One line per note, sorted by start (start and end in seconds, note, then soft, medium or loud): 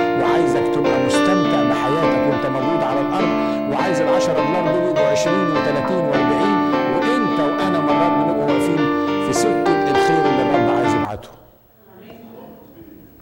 0.00 0.22 A#1 medium
0.00 0.25 D4 soft
0.00 0.24 F4 medium
0.00 0.26 F4 soft
0.00 0.26 A#4 soft
0.25 0.56 D2 medium
0.25 0.55 G3 soft
0.25 0.56 D4 medium
0.25 0.86 F4 medium
0.25 0.55 F4 soft
0.25 0.54 A#4 medium
0.55 0.80 A#1 medium
0.55 0.84 D4 soft
0.55 0.85 F4 soft
0.55 0.85 A#4 soft
0.84 1.10 G1 medium
0.84 1.44 G3 medium
0.84 1.15 C4 medium
0.84 1.44 D4 medium
0.84 1.45 F4 medium
0.84 1.45 A#4 medium
1.14 1.39 A#1 medium
1.14 2.05 D4 loud
1.44 1.80 D2 loud
1.44 1.74 D3 medium
1.44 1.74 A3 medium
1.44 1.74 D4 medium
1.44 1.73 F4 medium
1.44 1.72 A4 medium
1.73 2.02 D4 soft
1.73 2.02 F4 soft
1.73 2.03 A4 medium
1.88 2.87 D2 medium
2.02 2.32 D3 medium
2.02 2.32 A3 medium
2.02 2.30 C4 medium
2.02 2.32 D4 medium
2.02 2.31 F4 medium
2.02 2.30 A4 medium
2.31 3.45 D4 medium
2.31 2.60 D4 soft
2.31 2.61 F4 soft
2.31 2.61 A4 soft
2.60 2.90 A3 medium
2.60 2.91 D4 medium
2.60 2.90 F4 medium
2.60 2.88 A4 medium
2.89 3.15 C2 medium
2.89 3.19 D4 soft
2.89 3.19 F4 soft
2.89 3.20 A4 medium
3.19 3.45 D2 medium
3.19 3.78 D3 medium
3.19 3.78 A3 medium
3.19 3.79 D4 medium
3.19 3.79 F4 medium
3.19 3.80 A4 medium
3.50 3.74 D2 medium
3.78 4.03 A1 medium
3.78 4.08 A3 medium
3.78 4.70 C4 medium
3.78 4.08 D#4 medium
3.78 4.08 A4 medium
3.78 4.06 C5 medium
4.07 4.36 D#4 soft
4.07 4.37 A4 soft
4.07 4.37 C5 soft
4.23 4.39 A1 medium
4.36 4.62 A2 medium
4.36 4.67 A3 medium
4.36 4.67 D#4 medium
4.36 4.67 A4 medium
4.36 4.66 C5 medium
4.66 4.91 C2 medium
4.66 4.94 D#4 medium
4.66 4.97 A4 soft
4.66 4.96 C5 soft
4.70 4.96 D#4 soft
4.96 5.20 D#2 medium
4.96 5.26 A3 soft
4.96 5.27 D#4 medium
4.96 5.26 A4 medium
4.96 5.24 C5 medium
5.25 5.50 C2 medium
5.25 5.56 D4 medium
5.25 5.54 D#4 soft
5.25 5.55 A4 soft
5.25 5.55 C5 soft
5.54 5.84 A1 medium
5.54 6.14 A3 medium
5.54 6.16 C4 medium
5.54 6.14 D#4 medium
5.54 6.15 A4 medium
5.54 6.15 C5 medium
5.84 6.08 C2 medium
6.13 6.50 A1 medium
6.13 6.43 A2 medium
6.13 6.43 D3 medium
6.13 6.43 A3 medium
6.13 6.41 D4 medium
6.13 6.43 D4 medium
6.13 6.43 F#4 medium
6.13 6.41 A4 medium
6.42 6.71 A3 soft
6.42 6.73 D4 medium
6.42 6.72 D4 soft
6.42 6.72 F#4 soft
6.42 6.72 A4 medium
6.57 7.56 A1 medium
6.72 7.02 A2 medium
6.72 7.02 D3 medium
6.72 7.02 A3 medium
6.72 7.00 C4 medium
6.72 7.02 D4 medium
6.72 7.01 F#4 medium
6.72 7.00 A4 medium
7.01 7.29 A3 soft
7.01 8.15 D4 medium
7.01 7.30 D4 soft
7.01 7.30 F#4 soft
7.01 7.31 A4 soft
7.30 7.60 A3 soft
7.30 7.59 D4 medium
7.30 7.58 F#4 medium
7.30 7.57 A4 medium
7.59 7.85 G1 medium
7.59 7.88 A3 soft
7.59 7.88 D4 soft
7.59 7.89 F#4 soft
7.59 7.89 A4 soft
7.88 8.14 A1 medium
7.88 8.48 A2 medium
7.88 10.83 D3 medium
7.88 8.48 A3 medium
7.88 8.48 D4 medium
7.88 8.49 F#4 medium
7.88 8.49 A4 medium
8.19 8.43 A1 medium
8.48 8.72 G1 medium
8.48 8.78 G3 medium
8.48 8.78 D4 medium
8.48 8.78 F4 medium
8.48 8.76 A#4 medium
8.77 9.32 D4 medium
8.77 9.06 D4 soft
8.77 9.06 F4 soft
8.77 9.07 A#4 soft
8.92 9.05 G1 medium
9.06 9.32 G2 medium
9.06 9.36 G3 medium
9.06 9.37 D4 medium
9.06 9.37 F4 medium
9.06 9.35 A#4 medium
9.36 9.61 A#1 medium
9.36 9.65 D4 soft
9.36 9.67 F4 medium
9.36 9.67 F4 soft
9.36 9.66 A#4 medium
9.66 9.95 D2 medium
9.66 9.96 G3 medium
9.66 9.96 D4 medium
9.66 9.95 F4 medium
9.66 9.93 G4 medium
9.66 9.94 A#4 medium
9.95 10.20 A#1 medium
9.95 10.24 D4 soft
9.95 10.25 F4 medium
9.95 10.56 G4 loud
9.95 10.25 A#4 soft
10.24 10.49 G1 medium
10.24 10.84 G3 medium
10.24 10.84 D4 medium
10.24 10.85 F4 medium
10.24 10.85 A#4 medium
10.54 10.78 A#1 medium
10.54 10.84 F4 medium
10.83 11.05 D2 medium
10.83 11.05 D3 medium
10.83 11.05 A3 medium
10.83 11.05 D4 medium
10.83 11.05 F4 medium
10.83 11.05 A4 medium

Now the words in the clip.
وعايزك تبقى مستمتع بحياتك وانت موجود على الأرض وعايز العشرة دولار دول يبقوا عشرين وثلاثين وأربعين وانت وأنا مرات بنبقى واقفين في سكة الخير اللي الرب عايز يبعته.